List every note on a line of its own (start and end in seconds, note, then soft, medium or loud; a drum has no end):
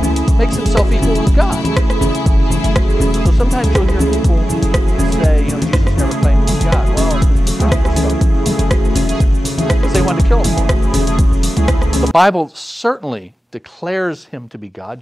0.00 0.22 C#2 loud
0.00 12.11 C#3 medium
0.00 12.11 F#3 medium
0.00 1.12 A3 medium
0.00 12.11 A3 medium
0.00 0.10 C#4 loud
0.00 1.12 E4 medium
0.00 6.21 E4 medium
0.00 1.12 G#4 loud
0.00 muted conga medium
0.00 high conga loud
0.00 shaker medium
0.16 closed hi-hat medium
0.16 shaker soft
0.27 0.40 F#3 medium
0.27 kick loud
0.27 closed hi-hat soft
0.27 high conga medium
0.27 shaker medium
0.41 muted conga soft
0.52 0.65 E3 medium
0.52 high conga medium
0.52 low conga loud
0.52 shaker loud
0.66 0.97 F#1 loud
0.66 closed hi-hat medium
0.66 muted conga soft
0.66 shaker soft
0.77 0.85 F#4 medium
0.77 kick loud
0.77 cross-stick loud
0.77 closed hi-hat soft
0.77 shaker medium
0.91 muted conga soft
0.91 shaker soft
1.02 1.20 E1 loud
1.02 1.09 C#4 loud
1.02 high conga medium
1.02 low conga loud
1.02 shaker loud
1.15 1.27 A3 medium
1.15 1.27 E4 medium
1.15 1.27 G#4 loud
1.15 closed hi-hat medium
1.15 muted conga soft
1.15 shaker soft
1.27 1.36 F#1 loud
1.27 1.39 A3 medium
1.27 kick loud
1.27 closed hi-hat soft
1.27 shaker medium
1.41 shaker soft
1.52 1.64 F#3 medium
1.52 muted conga medium
1.52 low conga medium
1.52 shaker medium
1.65 3.11 A3 medium
1.65 3.11 E4 medium
1.65 3.11 G#4 medium
1.65 closed hi-hat medium
1.65 high conga loud
1.65 shaker soft
1.75 1.84 E4 medium
1.75 kick loud
1.75 cross-stick loud
1.75 closed hi-hat soft
1.75 muted conga soft
1.75 shaker medium
1.90 cross-stick medium
1.90 shaker soft
2.01 2.11 F#1 medium
2.01 2.08 C#4 loud
2.01 muted conga medium
2.01 high conga medium
2.01 low conga loud
2.01 shaker medium
2.15 closed hi-hat medium
2.15 shaker soft
2.26 2.58 F#1 loud
2.26 2.38 F#3 medium
2.26 kick loud
2.26 closed hi-hat soft
2.26 high conga medium
2.26 shaker medium
2.40 muted conga soft
2.50 2.63 E3 medium
2.50 high conga medium
2.50 low conga loud
2.50 shaker loud
2.64 2.95 F#1 loud
2.64 closed hi-hat medium
2.64 muted conga soft
2.64 shaker soft
2.76 2.83 F#4 medium
2.76 kick loud
2.76 cross-stick loud
2.76 closed hi-hat soft
2.76 shaker medium
2.89 muted conga medium
2.89 shaker soft
3.00 3.32 E1 medium
3.00 3.08 C#4 loud
3.00 high conga medium
3.00 low conga loud
3.00 shaker medium
3.13 3.25 A3 medium
3.13 3.25 E4 medium
3.13 3.25 G#4 loud
3.13 closed hi-hat medium
3.13 muted conga soft
3.13 shaker soft
3.25 3.37 A3 medium
3.25 kick loud
3.25 closed hi-hat soft
3.25 high conga medium
3.25 shaker medium
3.38 3.55 E1 medium
3.38 shaker soft
3.50 3.62 F#3 medium
3.50 muted conga soft
3.50 shaker loud
3.63 4.19 C#2 loud
3.63 5.09 A3 medium
3.63 5.09 E4 medium
3.63 5.09 G#4 loud
3.63 closed hi-hat soft
3.63 shaker soft
3.75 kick loud
3.75 cross-stick loud
3.75 closed hi-hat soft
3.75 muted conga soft
3.75 low conga loud
3.75 shaker medium
3.88 cross-stick medium
3.88 shaker soft
3.99 4.07 C#4 loud
3.99 muted conga medium
3.99 high conga medium
3.99 shaker loud
4.13 closed hi-hat medium
4.13 shaker soft
4.24 4.37 F#3 medium
4.24 kick loud
4.24 closed hi-hat soft
4.24 high conga medium
4.24 shaker medium
4.38 muted conga soft
4.49 4.61 E3 medium
4.49 high conga medium
4.49 low conga loud
4.49 shaker medium
4.62 4.93 F#1 loud
4.62 closed hi-hat medium
4.62 muted conga soft
4.62 shaker soft
4.74 4.81 F#4 medium
4.74 kick loud
4.74 cross-stick loud
4.74 closed hi-hat soft
4.74 shaker medium
4.87 muted conga soft
4.87 shaker soft
4.98 5.17 E1 medium
4.98 5.06 C#4 loud
4.98 high conga medium
4.98 low conga loud
4.98 shaker medium
5.12 5.24 A3 medium
5.12 5.24 E4 medium
5.12 5.24 G#4 loud
5.12 closed hi-hat medium
5.12 muted conga soft
5.12 shaker soft
5.24 5.33 F#1 medium
5.24 5.36 A3 medium
5.24 kick loud
5.24 closed hi-hat soft
5.24 shaker medium
5.38 shaker soft
5.48 5.60 F#3 medium
5.48 muted conga soft
5.48 low conga medium
5.48 shaker medium
5.62 closed hi-hat medium
5.62 high conga loud
5.62 shaker soft
5.73 5.99 F#2 medium
5.73 5.81 E4 medium
5.73 kick loud
5.73 cross-stick loud
5.73 closed hi-hat soft
5.73 muted conga soft
5.73 shaker medium
5.87 cross-stick medium
5.87 shaker soft
5.98 6.07 A1 medium
5.98 7.08 A3 medium
5.98 6.05 C#4 loud
5.98 7.08 E4 medium
5.98 7.08 G#4 medium
5.98 muted conga soft
5.98 high conga medium
5.98 low conga loud
5.98 shaker medium
6.11 closed hi-hat medium
6.11 shaker soft
6.23 6.55 F#1 loud
6.23 6.35 F#3 medium
6.23 kick loud
6.23 closed hi-hat soft
6.23 high conga medium
6.23 shaker medium
6.36 muted conga soft
6.47 6.60 E3 medium
6.47 mid tom medium
6.47 open hi-hat medium
6.47 high conga medium
6.47 low conga medium
6.47 shaker medium
6.61 6.92 F#1 loud
6.61 closed hi-hat medium
6.61 muted conga soft
6.61 shaker soft
6.72 6.79 F#4 medium
6.72 kick loud
6.72 cross-stick loud
6.72 closed hi-hat soft
6.72 shaker medium
6.86 muted conga soft
6.86 shaker soft
6.97 7.29 E1 medium
6.97 7.04 C#4 loud
6.97 open hi-hat medium
6.97 high conga medium
6.97 low conga loud
6.97 shaker medium
7.11 7.22 A3 medium
7.11 7.22 E4 medium
7.11 7.22 G#4 loud
7.11 closed hi-hat medium
7.11 muted conga soft
7.11 shaker soft
7.22 7.34 A3 medium
7.22 kick loud
7.22 closed hi-hat soft
7.22 high conga medium
7.22 shaker medium
7.35 7.52 E1 medium
7.35 shaker soft
7.46 7.59 F#3 medium
7.46 open hi-hat medium
7.46 muted conga soft
7.46 shaker medium
7.60 8.16 C#2 loud
7.60 9.06 A3 medium
7.60 9.06 E4 medium
7.60 9.06 G#4 loud
7.60 closed hi-hat medium
7.60 mid tom medium
7.60 shaker soft
7.71 7.79 E4 medium
7.71 kick loud
7.71 cross-stick loud
7.71 closed hi-hat soft
7.71 muted conga soft
7.71 low conga medium
7.71 shaker medium
7.85 cross-stick medium
7.85 shaker soft
7.96 8.04 C#4 loud
7.96 open hi-hat medium
7.96 muted conga soft
7.96 high conga medium
7.96 shaker medium
8.10 closed hi-hat medium
8.10 shaker soft
8.21 8.33 F#3 medium
8.21 kick loud
8.21 closed hi-hat soft
8.21 high conga medium
8.21 shaker soft
8.34 muted conga medium
8.46 8.58 E3 medium
8.46 mid tom medium
8.46 open hi-hat medium
8.46 high conga medium
8.46 low conga loud
8.46 shaker medium
8.59 8.90 F#1 loud
8.59 closed hi-hat medium
8.59 muted conga soft
8.59 shaker soft
8.71 8.78 F#4 medium
8.71 kick loud
8.71 cross-stick loud
8.71 closed hi-hat soft
8.71 shaker soft
8.84 muted conga medium
8.84 shaker soft
8.95 9.13 E1 medium
8.95 9.03 C#4 loud
8.95 open hi-hat medium
8.95 high conga medium
8.95 low conga medium
8.95 shaker medium
9.09 9.21 A3 medium
9.09 9.21 E4 medium
9.09 9.21 G#4 loud
9.09 closed hi-hat medium
9.09 muted conga soft
9.09 shaker soft
9.20 9.30 F#1 loud
9.20 9.32 A3 medium
9.20 kick loud
9.20 closed hi-hat soft
9.20 shaker medium
9.35 shaker soft
9.44 9.57 F#3 medium
9.44 open hi-hat medium
9.44 muted conga medium
9.44 low conga medium
9.44 shaker medium
9.58 11.04 A3 medium
9.58 11.04 E4 medium
9.58 11.04 G#4 loud
9.58 closed hi-hat medium
9.58 high conga loud
9.58 shaker soft
9.69 9.77 E4 medium
9.69 kick loud
9.69 cross-stick loud
9.69 closed hi-hat soft
9.69 muted conga soft
9.69 shaker soft
9.83 cross-stick medium
9.83 shaker soft
9.94 10.04 F#1 medium
9.94 10.02 C#4 loud
9.94 open hi-hat medium
9.94 muted conga medium
9.94 high conga medium
9.94 low conga loud
9.94 shaker medium
10.08 closed hi-hat medium
10.08 shaker soft
10.19 10.51 F#1 loud
10.19 10.31 F#3 medium
10.19 kick loud
10.19 closed hi-hat soft
10.19 high conga medium
10.19 shaker soft
10.33 muted conga soft
10.44 10.56 E3 medium
10.44 mid tom medium
10.44 open hi-hat medium
10.44 high conga medium
10.44 low conga loud
10.44 shaker medium
10.57 10.88 F#1 loud
10.57 closed hi-hat medium
10.57 muted conga soft
10.57 shaker soft
10.69 10.76 F#4 medium
10.69 kick loud
10.69 cross-stick loud
10.69 closed hi-hat soft
10.69 shaker soft
10.82 muted conga medium
10.82 shaker soft
10.94 11.26 E1 loud
10.94 11.01 C#4 loud
10.94 open hi-hat medium
10.94 high conga medium
10.94 low conga loud
10.94 shaker medium
11.07 11.19 A3 loud
11.07 11.19 E4 medium
11.07 11.19 G#4 loud
11.07 closed hi-hat medium
11.07 muted conga soft
11.07 shaker soft
11.19 11.31 A3 medium
11.19 kick loud
11.19 closed hi-hat soft
11.19 high conga medium
11.19 shaker medium
11.32 11.49 E1 medium
11.32 shaker soft
11.43 11.56 F#3 medium
11.43 open hi-hat medium
11.43 muted conga medium
11.43 shaker medium
11.57 12.11 C#2 loud
11.57 12.11 A3 medium
11.57 12.11 E4 medium
11.57 12.11 G#4 loud
11.57 closed hi-hat medium
11.57 mid tom medium
11.57 shaker soft
11.68 11.76 E4 medium
11.68 kick loud
11.68 cross-stick loud
11.68 closed hi-hat soft
11.68 muted conga soft
11.68 low conga loud
11.68 shaker soft
11.82 cross-stick medium
11.82 shaker soft
11.93 12.00 C#4 loud
11.93 open hi-hat medium
11.93 muted conga medium
11.93 high conga medium
11.93 shaker medium
12.07 closed hi-hat medium
12.07 shaker soft